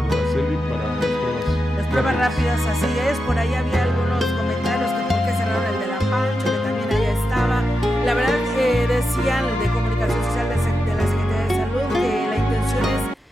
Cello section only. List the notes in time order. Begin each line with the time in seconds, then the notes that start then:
0.10 B3
1.92 D#4
2.38 D#4
2.82 C#4
3.28 B3
3.73 C4
7.37 D4
9.19 F4
10.09 D4
11.01 C#4